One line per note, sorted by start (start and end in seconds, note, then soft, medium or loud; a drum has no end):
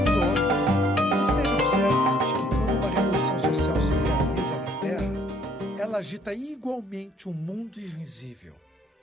0.00 0.16 F3 medium
0.00 0.17 B3 medium
0.00 0.17 D4 medium
0.05 0.45 G2 medium
0.05 0.65 D3 medium
0.05 0.35 D#5 medium
0.05 pandeiro medium
0.05 maracas medium
0.05 surdo loud
0.21 0.47 F3 medium
0.21 0.48 B3 medium
0.21 0.48 D4 medium
0.21 0.35 G4 soft
0.21 0.36 B4 soft
0.21 0.35 F5 soft
0.21 pandeiro soft
0.21 tamborim medium
0.21 maracas soft
0.35 0.50 D4 medium
0.35 0.51 G4 medium
0.35 0.50 B4 medium
0.35 0.94 F5 medium
0.35 0.49 F5 medium
0.35 pandeiro medium
0.50 0.64 D3 loud
0.50 0.62 F3 medium
0.50 0.62 B3 medium
0.50 0.62 D4 medium
0.50 0.66 G4 medium
0.50 0.66 B4 medium
0.50 0.65 F5 medium
0.50 pandeiro medium
0.50 tamborim medium
0.50 maracas medium
0.67 0.93 G2 loud
0.67 1.26 G2 medium
0.67 1.24 F3 medium
0.67 1.24 B3 medium
0.67 0.81 D4 medium
0.67 1.24 D4 medium
0.67 0.82 G4 medium
0.67 0.82 B4 medium
0.67 0.82 F5 medium
0.67 pandeiro medium
0.67 tamborim medium
0.67 maracas medium
0.67 surdo medium
0.83 0.96 G4 soft
0.83 0.96 B4 soft
0.83 0.97 F5 soft
0.83 pandeiro soft
0.83 maracas soft
0.97 1.44 D#5 loud
0.97 muted cavaquinho stroke soft
0.97 pandeiro medium
1.11 1.26 G3 medium
1.11 1.43 G4 medium
1.11 1.43 B4 medium
1.11 1.42 F5 medium
1.11 pandeiro medium
1.11 tamborim medium
1.11 maracas medium
1.28 1.68 D3 medium
1.28 1.87 D3 medium
1.28 1.70 F3 medium
1.28 1.70 B3 medium
1.28 1.70 D4 medium
1.28 pandeiro medium
1.28 tamborim medium
1.28 maracas medium
1.28 surdo loud
1.44 1.58 G4 soft
1.44 1.58 B4 soft
1.44 1.59 D5 medium
1.44 1.58 F5 medium
1.44 pandeiro soft
1.44 maracas soft
1.58 1.73 D4 medium
1.58 1.73 G4 medium
1.58 1.73 B4 medium
1.58 3.71 C5 medium
1.58 1.72 F5 medium
1.58 pandeiro medium
1.58 maracas medium
1.72 1.87 G3 medium
1.72 2.15 A#3 medium
1.72 2.15 D#4 medium
1.72 2.16 G4 medium
1.72 1.89 G4 soft
1.72 1.89 B4 soft
1.72 1.88 F5 soft
1.72 pandeiro medium
1.72 tamborim medium
1.72 maracas medium
1.89 2.16 C3 loud
1.89 2.48 C3 medium
1.89 2.04 D#4 medium
1.89 2.05 A#4 medium
1.89 2.05 C5 medium
1.89 2.05 D#5 medium
1.89 pandeiro medium
1.89 maracas medium
1.89 surdo medium
2.06 2.19 A#4 soft
2.06 2.20 C5 soft
2.06 2.20 D#5 soft
2.06 pandeiro soft
2.06 tamborim medium
2.06 maracas soft
2.20 2.62 A#3 medium
2.20 2.33 D#4 medium
2.20 2.62 D#4 medium
2.20 2.62 G4 medium
2.20 2.34 A#4 medium
2.20 2.34 C5 medium
2.20 2.34 D#5 medium
2.20 pandeiro medium
2.20 tamborim medium
2.34 2.48 C3 medium
2.34 muted cavaquinho stroke soft
2.34 pandeiro medium
2.34 maracas medium
2.51 3.10 G2 medium
2.51 2.91 C3 medium
2.51 pandeiro medium
2.51 maracas medium
2.51 surdo loud
2.67 2.93 A#3 medium
2.67 2.93 D#4 medium
2.67 2.94 G4 medium
2.67 2.81 A#4 soft
2.67 2.81 C5 soft
2.67 2.81 D#5 soft
2.67 pandeiro soft
2.67 tamborim medium
2.67 maracas soft
2.81 2.96 D#4 soft
2.81 2.96 A#4 medium
2.81 2.95 C5 medium
2.81 2.94 D#5 medium
2.81 pandeiro medium
2.81 maracas medium
2.96 3.10 G3 medium
2.96 3.08 A#3 medium
2.96 3.08 D#4 medium
2.96 3.08 G4 medium
2.96 3.12 A#4 medium
2.96 3.11 C5 medium
2.96 3.11 D#5 medium
2.96 pandeiro medium
2.96 tamborim medium
2.96 maracas medium
3.12 3.39 C3 loud
3.12 3.72 C3 medium
3.12 3.39 A#3 medium
3.12 3.27 D#4 medium
3.12 3.39 D#4 medium
3.12 3.40 G4 medium
3.12 3.27 A#4 medium
3.12 3.28 C5 medium
3.12 3.27 D#5 medium
3.12 pandeiro medium
3.12 tamborim medium
3.12 maracas medium
3.12 surdo medium
3.28 3.42 A#4 soft
3.28 3.42 C5 soft
3.28 3.43 D#5 soft
3.28 pandeiro soft
3.28 maracas soft
3.43 3.71 D#3 medium
3.43 3.85 A#3 medium
3.43 3.85 D#4 medium
3.43 3.85 G4 medium
3.43 muted cavaquinho stroke soft
3.43 pandeiro medium
3.43 tamborim medium
3.57 3.89 A#4 medium
3.57 3.89 C5 medium
3.57 3.88 D#5 medium
3.57 surdo medium
3.57 pandeiro medium
3.57 maracas medium
3.75 4.33 G2 medium
3.75 4.03 D3 medium
3.75 pandeiro medium
3.75 maracas medium
3.75 surdo loud
3.90 4.16 A#3 medium
3.90 4.17 D#4 medium
3.90 4.17 G4 medium
3.90 4.04 A#4 soft
3.90 4.05 C5 soft
3.90 4.04 D#5 medium
3.90 surdo medium
3.90 pandeiro soft
3.90 maracas soft
4.05 4.33 C3 medium
4.05 4.19 D#4 medium
4.05 4.20 A#4 medium
4.05 4.19 C5 medium
4.05 4.18 D#5 medium
4.05 pandeiro medium
4.05 surdo medium
4.19 4.62 A#3 medium
4.19 4.62 D#4 medium
4.19 4.62 G4 medium
4.19 4.35 A#4 soft
4.19 4.35 C5 soft
4.19 4.34 D#5 soft
4.19 pandeiro medium
4.19 maracas medium
4.19 surdo medium
4.36 4.76 C3 medium
4.36 4.95 C3 medium
4.36 4.51 D#4 medium
4.36 4.51 A#4 medium
4.36 4.51 C5 medium
4.36 4.51 D#5 medium
4.36 pandeiro medium
4.36 maracas medium
4.36 surdo soft
4.52 4.65 A#4 soft
4.52 4.66 C5 soft
4.52 4.66 D#5 soft
4.52 pandeiro soft
4.52 maracas soft
4.66 4.80 D#4 medium
4.66 4.80 A#4 medium
4.66 4.80 C5 medium
4.66 4.81 D#5 medium
4.66 pandeiro medium
4.81 4.95 G3 medium
4.81 5.24 A#3 medium
4.81 5.24 D#4 medium
4.81 5.24 G4 medium
4.81 muted cavaquinho stroke soft
4.81 pandeiro medium
4.81 maracas medium
4.98 5.57 G2 medium
4.98 5.38 G3 medium
4.98 pandeiro medium
4.98 maracas medium
4.98 surdo medium
5.14 5.28 A#4 soft
5.14 5.29 C5 soft
5.14 5.28 D#5 soft
5.14 pandeiro soft
5.14 maracas soft
5.28 5.55 A#3 soft
5.28 5.43 D#4 soft
5.28 5.55 D#4 medium
5.28 5.55 G4 medium
5.28 5.43 A#4 soft
5.28 5.43 C5 medium
5.28 5.42 D#5 medium
5.28 pandeiro soft
5.43 5.57 C3 medium
5.43 5.59 A#4 medium
5.43 5.59 C5 medium
5.43 5.58 D#5 medium
5.43 pandeiro medium
5.43 maracas medium
5.59 6.19 C3 medium
5.59 6.12 G3 medium
5.59 6.02 A#3 medium
5.59 5.74 D#4 medium
5.59 6.02 D#4 medium
5.59 6.02 G4 medium
5.59 5.74 A#4 medium
5.59 5.74 C5 medium
5.59 5.74 D#5 medium
5.59 pandeiro medium
5.59 maracas medium
5.59 surdo soft
5.75 5.89 A#4 soft
5.75 5.90 C5 soft
5.75 5.90 D#5 soft
5.75 pandeiro soft
5.75 maracas soft
5.90 muted cavaquinho stroke soft
5.90 pandeiro medium
6.04 6.32 A#3 medium
6.04 6.32 D#4 medium
6.04 6.32 G4 medium
6.04 6.36 A#4 medium
6.04 6.36 C5 medium
6.04 6.35 D#5 medium
6.04 pandeiro medium
6.04 maracas medium
6.22 6.81 G2 soft
6.22 6.74 C3 medium
6.22 pandeiro medium
6.22 maracas medium
6.22 surdo loud
6.37 6.79 A#3 soft
6.37 6.79 D#4 medium
6.37 6.79 G4 medium
6.37 6.51 A#4 soft
6.37 6.52 C5 soft
6.37 6.52 D#5 soft
6.37 pandeiro soft
6.37 maracas soft
6.52 6.66 D#4 medium
6.52 6.67 A#4 medium
6.52 6.67 C5 medium
6.52 6.65 D#5 medium
6.52 pandeiro soft
6.52 maracas medium
6.67 6.83 A#4 soft
6.67 6.82 C5 soft
6.67 6.82 D#5 soft
6.67 pandeiro medium
6.67 maracas medium